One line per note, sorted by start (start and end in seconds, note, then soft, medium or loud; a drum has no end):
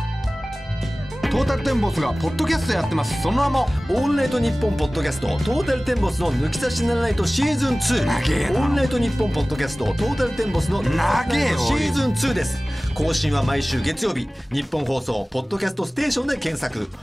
0.00 0.18 A1 medium
0.00 0.48 C4 medium
0.00 0.48 G4 medium
0.00 0.49 B4 medium
0.00 0.14 A5 medium
0.14 0.25 G5 medium
0.24 0.62 G1 medium
0.24 0.40 E5 medium
0.24 kick medium
0.24 closed hi-hat medium
0.44 0.56 G5 medium
0.50 0.79 C4 medium
0.50 0.80 G4 medium
0.50 0.80 B4 medium
0.50 closed hi-hat medium
0.56 1.10 E5 medium
0.67 0.92 A1 medium
0.80 1.35 C4 medium
0.80 1.36 G4 medium
0.80 1.36 B4 medium
0.80 snare medium
0.80 closed hi-hat medium
0.96 1.32 G1 medium
1.10 1.53 C5 medium
1.10 closed hi-hat medium
1.38 1.52 D2 loud
1.38 1.93 C4 medium
1.38 1.93 G4 medium
1.38 1.94 B4 medium
1.38 kick medium
1.38 closed hi-hat medium
1.53 1.65 C2 medium
1.53 1.66 A4 medium
1.66 1.91 A1 medium
1.66 1.83 A4 medium
1.66 closed hi-hat medium
1.85 1.97 G4 medium
1.95 2.77 C4 medium
1.95 2.24 E4 medium
1.95 2.78 G4 medium
1.95 2.78 B4 medium
1.95 snare loud
1.95 closed hi-hat medium
2.10 2.46 E2 medium
2.25 2.68 E4 medium
2.25 closed hi-hat medium
2.53 2.78 E2 medium
2.53 kick medium
2.53 closed hi-hat medium
2.81 3.06 A2 medium
2.81 3.09 C4 medium
2.81 3.09 G4 medium
2.81 3.10 B4 medium
2.81 3.11 A5 medium
2.81 closed hi-hat medium
3.09 3.59 A1 medium
3.09 3.65 C4 medium
3.09 3.65 G4 medium
3.09 3.65 B4 medium
3.09 3.28 G5 medium
3.09 snare loud
3.09 closed hi-hat medium
3.28 3.42 E5 medium
3.38 3.56 D5 medium
3.38 closed hi-hat medium
3.56 3.70 C5 medium
3.67 3.81 D2 loud
3.67 4.22 E4 medium
3.67 4.22 F4 medium
3.67 3.84 A4 medium
3.67 4.23 C5 medium
3.67 kick loud
3.67 closed hi-hat medium
3.82 3.94 F2 medium
3.82 3.96 G4 medium
3.96 4.34 G2 medium
3.96 5.08 D4 medium
3.96 closed hi-hat medium
4.24 5.06 E4 medium
4.24 5.07 F4 medium
4.24 5.07 D5 medium
4.24 snare loud
4.24 closed hi-hat medium
4.40 4.76 D2 medium
4.53 closed hi-hat medium
4.82 5.20 C2 medium
4.82 kick medium
4.82 closed hi-hat medium
5.11 5.37 E4 medium
5.11 5.38 F4 medium
5.11 5.39 C5 medium
5.11 closed hi-hat medium
5.26 5.50 D2 medium
5.39 5.93 E4 medium
5.39 5.94 F4 medium
5.39 5.94 C5 loud
5.39 snare loud
5.39 closed hi-hat medium
5.55 5.91 C2 medium
5.68 closed hi-hat medium
5.96 6.09 A1 loud
5.96 6.51 C4 medium
5.96 6.51 G4 medium
5.96 6.52 B4 medium
5.96 kick loud
5.96 closed hi-hat medium
6.12 6.23 C2 medium
6.25 6.49 A1 medium
6.25 closed hi-hat medium
6.53 7.35 C4 medium
6.53 7.35 G4 medium
6.53 7.36 B4 medium
6.53 snare loud
6.53 closed hi-hat medium
6.69 7.05 E2 medium
6.82 closed hi-hat medium
7.11 7.35 E2 medium
7.11 kick medium
7.11 closed hi-hat medium
7.39 7.64 A2 medium
7.39 7.66 C4 medium
7.39 7.67 G4 medium
7.39 7.67 B4 medium
7.39 7.69 A5 loud
7.39 closed hi-hat medium
7.67 8.17 A1 medium
7.67 8.23 C4 medium
7.67 8.23 G4 medium
7.67 8.24 B4 medium
7.67 7.86 G5 medium
7.67 snare loud
7.67 closed hi-hat medium
7.86 7.98 E5 medium
7.97 8.13 D5 medium
7.97 closed hi-hat medium
8.14 8.26 C5 medium
8.25 8.38 A1 loud
8.25 8.80 C4 medium
8.25 8.81 G4 medium
8.25 8.43 A4 medium
8.25 8.81 B4 medium
8.25 kick loud
8.25 closed hi-hat medium
8.40 8.52 C2 medium
8.40 8.55 G4 medium
8.54 8.91 D2 medium
8.54 9.66 C4 medium
8.54 closed hi-hat medium
8.83 9.65 C4 medium
8.83 9.65 G4 medium
8.83 9.65 B4 medium
8.83 snare loud
8.83 closed hi-hat medium
8.98 9.34 A1 medium
9.12 closed hi-hat medium
9.40 9.78 G1 medium
9.40 kick medium
9.40 closed hi-hat medium
9.69 9.96 C4 medium
9.69 9.96 G4 medium
9.69 9.97 C5 medium
9.69 closed hi-hat medium
9.84 10.08 A1 medium
9.97 10.52 C4 loud
9.97 10.52 G4 medium
9.97 10.52 B4 loud
9.97 snare loud
9.97 closed hi-hat medium
10.12 10.48 G1 medium
10.26 closed hi-hat medium
10.53 10.68 D2 loud
10.53 11.08 C4 medium
10.53 11.09 G4 medium
10.53 11.09 B4 medium
10.53 kick loud
10.53 closed hi-hat medium
10.69 10.81 C2 medium
10.83 11.08 A1 medium
10.83 11.00 C5 medium
10.83 closed hi-hat medium
11.03 11.14 D5 medium
11.11 11.93 C4 medium
11.11 11.93 G4 medium
11.11 11.94 B4 medium
11.11 snare loud
11.11 closed hi-hat medium
11.15 11.31 G5 medium
11.27 11.63 E2 medium
11.31 11.44 A5 medium
11.41 11.70 C6 medium
11.41 closed hi-hat medium
11.69 11.94 E2 medium
11.69 12.81 A5 medium
11.69 kick medium
11.69 closed hi-hat medium
11.97 12.22 A2 medium
11.97 12.23 C4 medium
11.97 12.24 G4 medium
11.97 12.26 B4 medium
11.97 closed hi-hat medium
12.24 12.75 B1 medium
12.24 12.80 C4 medium
12.24 12.81 G4 medium
12.24 12.81 D5 medium
12.24 snare loud
12.24 closed hi-hat medium
12.55 closed hi-hat medium
12.82 12.97 E1 loud
12.82 13.37 D4 medium
12.82 13.38 G4 medium
12.82 13.38 G#4 medium
12.82 kick loud
12.82 closed hi-hat medium
12.98 13.10 G#1 medium
13.11 13.49 G#1 medium
13.11 closed hi-hat medium
13.40 13.90 D4 medium
13.40 13.90 G4 medium
13.40 13.90 G#4 medium
13.40 snare loud
13.40 closed hi-hat medium
13.55 13.90 E1 medium
13.70 closed hi-hat medium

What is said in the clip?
トータルテンボスがポッドキャストやってます。その名もオールナイトニッポンポッドキャストトータルテンボスの抜き差しならないとシーズン2長えなオールナイトニッポンポッドキャストトータルテンボスの抜き差しならない。とシーズン2です。更新は毎週月曜日日本放送ポッドキャストステーションで検索。